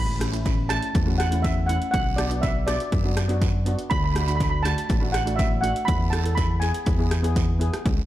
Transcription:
0.00 0.77 A1 medium
0.00 0.72 B5 medium
0.19 0.27 A3 medium
0.19 0.28 C#4 medium
0.19 0.28 E4 medium
0.19 cross-stick medium
0.19 closed hi-hat medium
0.32 0.55 A3 medium
0.32 0.55 C#4 medium
0.32 0.56 E4 medium
0.32 closed hi-hat medium
0.46 kick medium
0.46 closed hi-hat medium
0.46 short guiro medium
0.68 0.91 A3 medium
0.68 0.92 C#4 medium
0.68 0.92 E4 medium
0.68 1.20 A5 medium
0.68 cross-stick medium
0.68 closed hi-hat medium
0.68 short guiro medium
0.83 closed hi-hat medium
0.95 1.76 E2 medium
0.95 kick loud
0.95 closed hi-hat medium
0.95 long guiro medium
1.06 1.21 A3 medium
1.06 1.22 C#4 medium
1.06 1.22 F#4 medium
1.18 1.44 F#5 medium
1.18 cross-stick medium
1.18 closed hi-hat medium
1.18 short guiro medium
1.31 1.53 A3 medium
1.31 1.54 C#4 medium
1.31 1.54 E4 medium
1.31 closed hi-hat medium
1.42 1.69 E5 medium
1.42 kick medium
1.42 closed hi-hat medium
1.42 short guiro medium
1.66 1.93 A3 medium
1.66 1.94 C#4 medium
1.66 1.94 E4 medium
1.66 1.90 F#5 medium
1.66 closed hi-hat medium
1.82 closed hi-hat medium
1.91 2.75 B1 medium
1.91 2.18 F#5 medium
1.91 kick loud
1.91 closed hi-hat medium
1.91 long guiro medium
2.16 2.25 B3 medium
2.16 2.26 D4 medium
2.16 2.26 F#4 medium
2.16 2.40 D5 medium
2.16 cross-stick medium
2.16 closed hi-hat medium
2.30 2.53 B3 medium
2.30 2.53 D4 medium
2.30 2.53 F#4 medium
2.30 closed hi-hat medium
2.41 2.67 E5 medium
2.41 kick medium
2.41 closed hi-hat medium
2.41 short guiro medium
2.67 2.89 B3 medium
2.67 2.90 D4 medium
2.67 2.90 F#4 medium
2.67 3.62 D5 medium
2.67 cross-stick medium
2.67 closed hi-hat medium
2.67 short guiro medium
2.80 closed hi-hat medium
2.92 3.73 F#2 medium
2.92 kick medium
2.92 closed hi-hat medium
2.92 long guiro medium
3.04 3.19 B3 medium
3.04 3.19 D4 medium
3.04 3.20 F#4 medium
3.17 cross-stick medium
3.17 closed hi-hat medium
3.17 short guiro medium
3.28 3.51 B3 medium
3.28 3.51 D4 medium
3.28 3.52 F#4 medium
3.28 closed hi-hat medium
3.42 kick medium
3.42 closed hi-hat medium
3.42 short guiro medium
3.66 3.91 B3 medium
3.66 3.91 D4 medium
3.66 3.91 F#4 medium
3.66 closed hi-hat medium
3.79 closed hi-hat medium
3.90 4.72 D2 medium
3.90 3.97 B5 medium
3.90 kick loud
3.90 closed hi-hat medium
3.90 long guiro medium
3.98 4.03 B5 medium
4.04 4.11 B5 medium
4.12 4.22 A3 medium
4.12 4.23 D4 medium
4.12 4.19 B5 medium
4.12 cross-stick medium
4.12 closed hi-hat medium
4.16 4.23 F#4 medium
4.20 4.26 B5 medium
4.27 4.50 A3 medium
4.27 4.50 D4 medium
4.27 4.50 F#4 medium
4.27 4.34 B5 medium
4.27 closed hi-hat medium
4.35 4.42 B5 medium
4.40 4.48 B5 medium
4.40 kick medium
4.40 closed hi-hat medium
4.40 short guiro medium
4.50 4.58 B5 medium
4.63 4.87 A3 medium
4.63 4.87 D4 medium
4.63 4.87 F#4 medium
4.63 5.15 A5 medium
4.63 cross-stick medium
4.63 closed hi-hat medium
4.63 short guiro medium
4.78 closed hi-hat medium
4.89 5.71 A1 medium
4.89 kick medium
4.89 closed hi-hat medium
4.89 long guiro medium
5.01 5.16 A3 medium
5.01 5.16 D4 medium
5.01 5.17 F#4 medium
5.12 5.39 F#5 medium
5.12 cross-stick medium
5.12 closed hi-hat medium
5.12 short guiro medium
5.25 5.48 A3 medium
5.25 5.49 D4 medium
5.25 5.49 F#4 medium
5.25 closed hi-hat medium
5.36 5.47 E5 medium
5.36 kick medium
5.36 closed hi-hat medium
5.36 short guiro medium
5.61 5.87 A3 medium
5.61 5.88 D4 medium
5.61 5.88 F#4 medium
5.61 5.85 F#5 medium
5.61 closed hi-hat medium
5.76 closed hi-hat medium
5.85 6.69 E2 medium
5.85 6.12 B5 medium
5.85 kick medium
5.85 closed hi-hat medium
5.85 long guiro medium
6.10 6.20 B3 medium
6.10 6.20 E4 medium
6.10 6.21 A4 medium
6.10 6.37 A5 medium
6.10 cross-stick medium
6.10 closed hi-hat medium
6.24 6.47 B3 medium
6.24 6.47 E4 medium
6.24 6.48 A4 medium
6.24 closed hi-hat medium
6.35 6.47 B5 medium
6.35 kick medium
6.35 closed hi-hat medium
6.35 short guiro medium
6.60 6.84 B3 medium
6.60 6.84 E4 medium
6.60 6.85 G#4 medium
6.60 7.56 G#5 medium
6.60 closed hi-hat medium
6.60 short guiro medium
6.74 closed hi-hat medium
6.86 7.68 E2 medium
6.86 kick loud
6.86 closed hi-hat medium
6.86 long guiro medium
6.98 7.13 B3 medium
6.98 7.14 E4 medium
6.98 7.14 G#4 medium
7.11 cross-stick medium
7.11 closed hi-hat medium
7.11 short guiro medium
7.22 7.45 B3 medium
7.22 7.46 E4 medium
7.22 7.46 G#4 medium
7.22 closed hi-hat medium
7.36 kick medium
7.36 closed hi-hat medium
7.36 short guiro medium
7.59 7.85 B3 medium
7.59 7.85 E4 medium
7.59 7.86 G#4 medium
7.59 closed hi-hat medium
7.74 cross-stick medium
7.74 closed hi-hat medium
7.86 8.06 C#2 medium
7.86 kick loud
7.86 closed hi-hat medium
7.86 long guiro medium

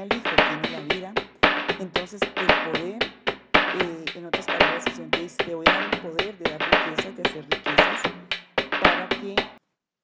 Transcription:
0.11 kick medium
0.11 closed hi-hat medium
0.11 muted conga soft
0.25 snare soft
0.38 snare loud
0.38 closed hi-hat medium
0.38 high conga medium
0.64 kick medium
0.64 open hi-hat medium
0.64 high conga medium
0.78 high conga medium
0.90 kick medium
0.90 closed hi-hat medium
0.90 muted conga soft
1.16 kick medium
1.16 closed hi-hat medium
1.16 muted conga soft
1.43 snare loud
1.43 closed hi-hat medium
1.43 high conga medium
1.57 snare soft
1.68 kick medium
1.68 closed hi-hat medium
1.68 muted conga soft
1.68 low conga medium
1.96 kick medium
1.96 closed hi-hat medium
2.22 kick medium
2.22 closed hi-hat medium
2.22 muted conga soft
2.37 snare soft
2.48 snare loud
2.48 closed hi-hat medium
2.48 high conga medium
2.73 kick medium
2.73 closed hi-hat medium
2.73 high conga medium
3.01 kick loud
3.01 closed hi-hat medium
3.01 muted conga soft
3.27 kick medium
3.27 closed hi-hat medium
3.27 muted conga soft
3.54 snare loud
3.54 closed hi-hat medium
3.54 high conga medium
3.68 snare soft
3.80 kick medium
3.80 closed hi-hat medium
3.80 muted conga soft
3.80 low conga medium
4.07 closed hi-hat medium
4.33 kick medium
4.33 closed hi-hat medium
4.33 muted conga soft
4.48 snare soft
4.60 snare loud
4.60 closed hi-hat medium
4.60 high conga medium
4.86 kick medium
4.86 closed hi-hat medium
4.86 high conga medium
5.13 kick loud
5.13 closed hi-hat medium
5.13 muted conga soft
5.39 kick medium
5.39 closed hi-hat medium
5.39 muted conga soft
5.66 snare loud
5.66 closed hi-hat loud
5.66 high conga medium
5.80 snare soft
5.92 kick medium
5.92 closed hi-hat medium
5.92 muted conga soft
5.92 low conga medium
6.19 kick medium
6.19 closed hi-hat medium
6.45 kick medium
6.45 closed hi-hat medium
6.45 muted conga soft
6.60 snare soft
6.72 snare loud
6.72 closed hi-hat medium
6.72 high conga medium
6.98 kick medium
6.98 closed hi-hat medium
6.98 high conga medium
7.25 kick loud
7.25 closed hi-hat medium
7.25 muted conga soft
7.51 kick medium
7.51 closed hi-hat medium
7.66 snare soft
7.78 snare loud
7.78 closed hi-hat medium
7.78 high conga medium
7.92 snare soft
8.04 kick medium
8.04 closed hi-hat medium
8.04 muted conga soft
8.04 low conga medium
8.31 closed hi-hat medium
8.58 kick medium
8.58 closed hi-hat medium
8.58 muted conga soft
8.72 snare soft
8.85 snare loud
8.85 closed hi-hat medium
8.85 high conga medium
9.11 kick medium
9.11 closed hi-hat medium
9.11 high conga medium
9.37 kick loud
9.37 closed hi-hat medium
9.37 muted conga soft

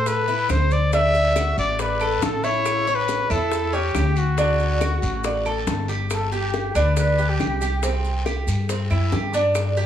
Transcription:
0.00 0.45 A2 loud
0.00 0.27 A4 medium
0.06 0.52 B4 medium
0.06 high bongo medium
0.06 long guiro medium
0.06 maracas medium
0.28 0.49 E4 medium
0.28 maracas soft
0.49 1.51 D2 medium
0.49 0.91 C5 medium
0.49 0.74 C5 loud
0.49 high bongo medium
0.49 low bongo medium
0.49 short guiro medium
0.49 claves medium
0.49 maracas medium
0.71 0.93 D5 medium
0.71 short guiro medium
0.71 maracas soft
0.93 1.35 D4 medium
0.93 1.54 E5 loud
0.93 high bongo medium
0.93 long guiro medium
0.93 maracas medium
1.14 high bongo soft
1.14 maracas soft
1.36 1.78 F#4 medium
1.36 high bongo medium
1.36 short guiro medium
1.36 claves medium
1.36 maracas medium
1.57 2.18 A1 loud
1.57 1.82 D5 loud
1.57 short guiro medium
1.57 maracas soft
1.79 2.24 B4 medium
1.79 2.00 D5 medium
1.79 high bongo medium
1.79 long guiro medium
1.79 maracas medium
2.00 2.42 A4 medium
2.00 high bongo soft
2.00 claves medium
2.00 maracas soft
2.22 3.24 A1 medium
2.22 2.46 A4 loud
2.22 high bongo medium
2.22 low bongo medium
2.22 short guiro medium
2.22 maracas medium
2.44 2.85 E4 medium
2.44 2.97 C#5 loud
2.44 high bongo soft
2.44 short guiro medium
2.44 maracas soft
2.65 high bongo medium
2.65 long guiro medium
2.65 claves medium
2.65 maracas medium
2.87 3.29 C#5 medium
2.87 maracas soft
2.95 3.33 B4 loud
3.08 high bongo medium
3.08 short guiro medium
3.08 maracas medium
3.30 3.91 E2 loud
3.30 3.72 E4 medium
3.30 3.76 A4 loud
3.30 short guiro medium
3.30 claves medium
3.30 maracas soft
3.51 high bongo medium
3.51 long guiro medium
3.51 maracas medium
3.73 3.94 C#4 medium
3.73 4.20 G4 loud
3.73 maracas soft
3.94 4.96 D2 loud
3.94 4.36 G4 medium
3.94 high bongo medium
3.94 low bongo medium
3.94 short guiro medium
3.94 claves medium
3.94 maracas medium
4.16 5.68 F#4 medium
4.16 short guiro medium
4.16 maracas soft
4.37 4.80 D4 medium
4.37 high bongo medium
4.37 long guiro medium
4.37 maracas medium
4.60 high bongo soft
4.60 maracas soft
4.80 5.23 F#4 medium
4.80 high bongo medium
4.80 short guiro medium
4.80 claves medium
4.80 maracas medium
5.02 5.63 A1 loud
5.02 short guiro medium
5.02 maracas soft
5.24 5.45 D5 medium
5.24 high bongo medium
5.24 long guiro medium
5.24 maracas medium
5.46 5.88 A4 medium
5.46 high bongo soft
5.46 claves medium
5.46 maracas soft
5.67 6.69 G1 loud
5.67 high bongo medium
5.67 low bongo medium
5.67 short guiro medium
5.67 maracas medium
5.88 6.10 G4 medium
5.88 high bongo soft
5.88 short guiro medium
5.88 maracas soft
6.10 6.31 A4 medium
6.10 high bongo medium
6.10 long guiro medium
6.10 claves medium
6.10 maracas medium
6.32 6.74 G4 medium
6.32 6.77 G4 medium
6.32 high bongo soft
6.32 maracas soft
6.54 high bongo medium
6.54 short guiro medium
6.54 maracas soft
6.75 7.36 D2 loud
6.75 7.17 D4 medium
6.75 6.96 B4 loud
6.75 high bongo soft
6.75 short guiro medium
6.75 claves medium
6.75 maracas medium
6.96 7.30 B4 loud
6.96 high bongo medium
6.96 long guiro medium
6.96 maracas medium
7.18 7.60 G4 medium
7.18 maracas soft
7.29 8.15 G4 medium
7.39 8.41 C2 medium
7.39 high bongo soft
7.39 low bongo medium
7.39 short guiro medium
7.39 claves medium
7.39 maracas soft
7.61 7.82 G4 medium
7.61 high bongo soft
7.61 short guiro medium
7.61 maracas medium
7.83 8.25 C4 medium
7.83 high bongo medium
7.83 long guiro medium
7.83 maracas medium
8.05 high bongo soft
8.05 maracas soft
8.26 8.68 G4 medium
8.26 high bongo medium
8.26 short guiro medium
8.26 claves medium
8.26 maracas soft
8.47 8.87 G2 medium
8.47 high bongo soft
8.47 short guiro medium
8.47 maracas medium
8.69 8.90 C4 medium
8.69 high bongo medium
8.69 long guiro medium
8.69 maracas medium
8.90 9.10 F#2 medium
8.90 9.11 E4 medium
8.90 claves medium
8.90 maracas soft
9.12 9.86 G2 medium
9.12 9.33 G4 medium
9.12 high bongo soft
9.12 low bongo medium
9.12 short guiro medium
9.12 maracas soft
9.34 9.76 D4 medium
9.34 high bongo soft
9.34 short guiro medium
9.34 maracas medium
9.55 high bongo medium
9.55 long guiro medium
9.55 claves medium
9.55 maracas medium
9.77 9.86 G4 medium
9.77 high bongo soft
9.77 maracas soft

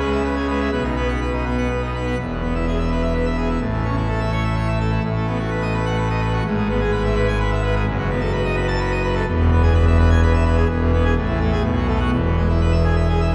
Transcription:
0.00 0.69 C#2 medium
0.00 0.69 C#3 medium
0.00 0.21 G#3 medium
0.00 0.11 B4 medium
0.12 0.23 E5 medium
0.24 0.35 B4 medium
0.36 0.47 G#4 medium
0.48 0.69 G#3 medium
0.48 0.59 B4 medium
0.60 0.71 E5 medium
0.72 2.15 B1 medium
0.72 2.14 B2 medium
0.72 0.83 B4 medium
0.84 0.95 D#4 medium
0.96 1.18 B3 medium
0.96 1.08 B4 medium
1.09 1.20 F#5 medium
1.21 1.32 B4 medium
1.33 1.44 D#4 medium
1.45 1.67 B3 medium
1.45 1.56 B4 medium
1.58 1.69 F#5 medium
1.70 1.81 B4 medium
1.82 1.93 D#4 medium
1.94 2.15 B3 medium
1.94 2.05 B4 medium
2.07 2.17 F#5 medium
2.19 3.58 E1 medium
2.19 3.58 E2 medium
2.31 2.42 B2 medium
2.43 2.54 B3 medium
2.55 2.66 E4 medium
2.68 2.78 G#4 medium
2.79 2.89 E5 medium
2.92 3.02 B4 medium
3.03 3.13 E5 medium
3.15 3.25 B4 medium
3.26 3.37 E5 medium
3.38 3.48 G#4 medium
3.49 3.60 E4 medium
3.60 5.00 A1 medium
3.60 5.00 A2 medium
3.73 3.84 E3 medium
3.85 3.96 C#4 medium
3.97 4.08 E4 medium
4.08 4.20 A4 medium
4.20 4.31 E5 medium
4.32 4.43 C#5 medium
4.44 4.55 E5 medium
4.56 4.67 C#5 medium
4.67 4.79 E5 medium
4.80 4.91 A4 medium
4.92 5.02 E4 medium
5.03 6.41 A1 medium
5.03 6.41 A2 medium
5.15 5.26 A3 medium
5.27 5.38 B3 medium
5.38 5.50 F#4 medium
5.50 5.62 B4 medium
5.62 5.73 D#5 medium
5.74 5.85 B4 medium
5.86 5.97 F#5 loud
5.97 6.08 B4 medium
6.10 6.21 D#5 medium
6.21 6.32 B4 medium
6.33 6.43 F#4 medium
6.45 7.83 G#1 medium
6.45 7.83 G#2 medium
6.57 6.68 G#3 medium
6.69 6.80 B3 medium
6.81 6.91 G#4 medium
6.92 7.03 B4 medium
7.04 7.15 E5 medium
7.16 7.27 B4 medium
7.28 7.38 G#5 loud
7.40 7.50 B4 medium
7.51 7.62 E5 medium
7.63 7.74 B4 medium
7.75 7.85 G#4 medium
7.87 9.23 F#1 medium
7.87 9.23 F#2 medium
7.98 8.09 F#3 medium
8.10 8.20 B3 medium
8.21 8.32 A4 medium
8.33 8.44 B4 medium
8.45 8.55 D#5 medium
8.56 8.67 B4 medium
8.68 8.79 A5 loud
8.80 8.91 B4 medium
8.91 9.02 D#5 medium
9.03 9.14 B4 medium
9.15 9.25 A4 medium
9.27 10.64 E1 loud
9.27 10.64 E2 loud
9.40 9.50 B2 medium
9.52 9.62 B3 medium
9.63 9.73 G#4 medium
9.74 9.85 B4 medium
9.87 9.97 E5 medium
9.99 10.09 B4 medium
10.10 10.21 G#5 loud
10.23 10.33 B4 medium
10.34 10.44 E5 medium
10.46 10.56 B4 medium
10.57 10.67 G#4 medium
10.69 11.14 E1 loud
10.69 11.14 E2 medium
10.81 10.91 B2 medium
10.93 11.03 B3 medium
11.04 11.14 G#4 loud
11.17 11.63 A1 loud
11.17 11.63 A2 medium
11.28 11.39 E3 medium
11.40 11.51 A3 medium
11.52 11.62 G#4 loud
11.64 12.11 B1 loud
11.64 12.11 B2 loud
11.76 11.87 F#3 medium
11.88 11.99 A3 medium
12.00 12.10 F#4 loud
12.12 13.35 E1 medium
12.12 13.35 E2 medium
12.25 12.36 B2 medium
12.37 12.48 G#3 medium
12.49 12.60 E4 medium
12.61 12.72 B4 medium
12.72 12.83 E5 loud
12.84 12.95 G#4 medium
12.96 13.08 E5 medium
13.09 13.20 G#4 medium
13.21 13.32 E5 medium

